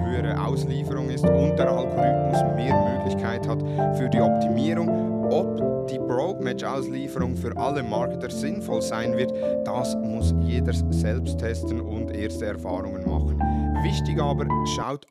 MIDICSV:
0, 0, Header, 1, 2, 480
1, 0, Start_track
1, 0, Tempo, 729040
1, 824, Time_signature, 4, 2, 24, 8
1, 3702, Tempo, 774194
1, 5142, Tempo, 746269
1, 6102, Tempo, 725514
1, 9670, End_track
2, 0, Start_track
2, 0, Title_t, "Grand piano"
2, 0, Program_c, 0, 0
2, 0, Control_c, 0, 64, 127
2, 0, Note_on_c, 0, 41, 60
2, 0, Note_on_c, 0, 77, 56
2, 0, Note_on_c, 0, 81, 67
2, 99, Note_on_c, 0, 50, 51
2, 312, Note_off_c, 0, 81, 0
2, 316, Note_off_c, 0, 77, 0
2, 340, Note_on_c, 0, 48, 47
2, 565, Note_off_c, 0, 50, 0
2, 575, Note_on_c, 0, 50, 52
2, 798, Note_off_c, 0, 41, 0
2, 808, Note_off_c, 0, 48, 0
2, 811, Note_on_c, 0, 41, 67
2, 812, Note_off_c, 0, 50, 0
2, 816, Note_on_c, 0, 74, 84
2, 829, Note_on_c, 0, 70, 63
2, 832, Control_c, 0, 64, 0
2, 945, Control_c, 0, 64, 127
2, 1047, Note_on_c, 0, 53, 55
2, 1050, Note_off_c, 0, 70, 0
2, 1054, Note_on_c, 0, 76, 83
2, 1067, Note_off_c, 0, 74, 0
2, 1070, Note_on_c, 0, 72, 66
2, 1281, Note_off_c, 0, 76, 0
2, 1290, Note_off_c, 0, 72, 0
2, 1294, Note_on_c, 0, 50, 51
2, 1301, Note_on_c, 0, 77, 91
2, 1312, Note_on_c, 0, 74, 70
2, 1518, Note_off_c, 0, 53, 0
2, 1528, Note_on_c, 0, 53, 50
2, 1531, Note_off_c, 0, 74, 0
2, 1536, Note_on_c, 0, 79, 83
2, 1546, Note_on_c, 0, 76, 68
2, 1548, Note_off_c, 0, 77, 0
2, 1748, Note_off_c, 0, 41, 0
2, 1761, Note_off_c, 0, 79, 0
2, 1762, Note_off_c, 0, 50, 0
2, 1766, Note_off_c, 0, 53, 0
2, 1766, Note_off_c, 0, 76, 0
2, 1769, Note_on_c, 0, 43, 62
2, 1781, Note_on_c, 0, 81, 99
2, 1790, Control_c, 0, 64, 0
2, 1792, Note_on_c, 0, 74, 74
2, 1907, Control_c, 0, 64, 127
2, 2008, Note_on_c, 0, 55, 50
2, 2248, Note_on_c, 0, 50, 45
2, 2473, Note_off_c, 0, 55, 0
2, 2475, Note_off_c, 0, 74, 0
2, 2483, Note_on_c, 0, 55, 50
2, 2492, Note_on_c, 0, 79, 76
2, 2503, Note_on_c, 0, 76, 58
2, 2518, Note_off_c, 0, 81, 0
2, 2702, Note_off_c, 0, 43, 0
2, 2715, Note_off_c, 0, 50, 0
2, 2718, Note_on_c, 0, 45, 65
2, 2721, Note_off_c, 0, 55, 0
2, 2722, Note_off_c, 0, 76, 0
2, 2739, Note_on_c, 0, 77, 81
2, 2740, Note_off_c, 0, 79, 0
2, 2743, Note_on_c, 0, 74, 66
2, 2744, Control_c, 0, 64, 0
2, 2845, Control_c, 0, 64, 127
2, 2957, Note_on_c, 0, 65, 49
2, 3191, Note_off_c, 0, 77, 0
2, 3193, Note_off_c, 0, 74, 0
2, 3206, Note_on_c, 0, 53, 48
2, 3212, Note_on_c, 0, 76, 77
2, 3221, Note_on_c, 0, 69, 60
2, 3434, Note_off_c, 0, 65, 0
2, 3443, Note_on_c, 0, 65, 44
2, 3444, Note_off_c, 0, 69, 0
2, 3444, Note_on_c, 0, 74, 65
2, 3450, Note_on_c, 0, 70, 51
2, 3464, Note_off_c, 0, 76, 0
2, 3669, Note_off_c, 0, 45, 0
2, 3679, Note_off_c, 0, 74, 0
2, 3682, Note_off_c, 0, 70, 0
2, 3685, Note_off_c, 0, 53, 0
2, 3689, Note_off_c, 0, 65, 0
2, 3692, Note_on_c, 0, 76, 67
2, 3694, Note_on_c, 0, 48, 58
2, 3704, Note_on_c, 0, 72, 52
2, 3712, Control_c, 0, 64, 0
2, 3833, Control_c, 0, 64, 127
2, 3937, Note_on_c, 0, 64, 48
2, 4153, Note_off_c, 0, 76, 0
2, 4159, Note_off_c, 0, 72, 0
2, 4180, Note_on_c, 0, 55, 42
2, 4414, Note_off_c, 0, 64, 0
2, 4423, Note_on_c, 0, 64, 46
2, 4642, Note_off_c, 0, 48, 0
2, 4654, Note_off_c, 0, 55, 0
2, 4661, Note_off_c, 0, 64, 0
2, 4669, Note_on_c, 0, 41, 42
2, 4678, Control_c, 0, 64, 0
2, 4781, Control_c, 0, 64, 127
2, 4904, Note_on_c, 0, 77, 66
2, 4910, Note_on_c, 0, 48, 35
2, 5136, Note_on_c, 0, 74, 61
2, 5141, Note_on_c, 0, 53, 37
2, 5149, Note_off_c, 0, 77, 0
2, 5386, Note_on_c, 0, 57, 36
2, 5618, Note_on_c, 0, 72, 61
2, 5627, Note_on_c, 0, 60, 42
2, 5636, Note_off_c, 0, 74, 0
2, 5840, Note_off_c, 0, 48, 0
2, 5841, Note_off_c, 0, 72, 0
2, 5850, Note_on_c, 0, 72, 56
2, 5863, Note_off_c, 0, 57, 0
2, 5872, Note_on_c, 0, 57, 37
2, 6076, Note_off_c, 0, 53, 0
2, 6094, Note_on_c, 0, 74, 62
2, 6103, Note_off_c, 0, 72, 0
2, 6107, Note_off_c, 0, 60, 0
2, 6117, Note_on_c, 0, 60, 39
2, 6336, Note_on_c, 0, 76, 61
2, 6348, Note_off_c, 0, 57, 0
2, 6349, Note_off_c, 0, 74, 0
2, 6358, Note_on_c, 0, 57, 40
2, 6558, Note_off_c, 0, 41, 0
2, 6578, Note_off_c, 0, 60, 0
2, 6585, Note_off_c, 0, 57, 0
2, 6594, Control_c, 0, 64, 0
2, 6606, Note_on_c, 0, 40, 50
2, 6724, Control_c, 0, 64, 127
2, 6837, Note_on_c, 0, 49, 39
2, 7069, Note_on_c, 0, 52, 42
2, 7310, Note_on_c, 0, 61, 39
2, 7553, Note_on_c, 0, 64, 48
2, 7763, Note_off_c, 0, 49, 0
2, 7777, Note_off_c, 0, 61, 0
2, 7787, Note_on_c, 0, 61, 41
2, 7996, Note_off_c, 0, 52, 0
2, 8019, Note_off_c, 0, 64, 0
2, 8029, Note_on_c, 0, 64, 42
2, 8224, Note_off_c, 0, 76, 0
2, 8257, Note_off_c, 0, 61, 0
2, 8267, Note_on_c, 0, 61, 46
2, 8477, Note_off_c, 0, 40, 0
2, 8483, Note_off_c, 0, 64, 0
2, 8491, Note_off_c, 0, 61, 0
2, 8500, Note_on_c, 0, 38, 55
2, 8502, Control_c, 0, 64, 0
2, 8620, Control_c, 0, 64, 127
2, 8727, Note_on_c, 0, 79, 70
2, 8740, Note_on_c, 0, 45, 45
2, 8960, Note_on_c, 0, 81, 75
2, 8980, Note_off_c, 0, 79, 0
2, 8981, Note_on_c, 0, 50, 44
2, 9225, Note_on_c, 0, 53, 41
2, 9428, Note_off_c, 0, 81, 0
2, 9452, Note_on_c, 0, 83, 79
2, 9462, Note_on_c, 0, 57, 46
2, 9670, Note_off_c, 0, 38, 0
2, 9670, Note_off_c, 0, 45, 0
2, 9670, Note_off_c, 0, 50, 0
2, 9670, Note_off_c, 0, 53, 0
2, 9670, Note_off_c, 0, 57, 0
2, 9670, Note_off_c, 0, 83, 0
2, 9670, End_track
0, 0, End_of_file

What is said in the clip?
höhere Auslieferung ist und der Algorithmus mehr Möglichkeit hat für die Optimierung. Ob die Broadmatch-Auslieferung für alle Marketer sinnvoll sein wird, das muss jeder selbst testen und erste Erfahrungen machen. Wichtig aber, schaut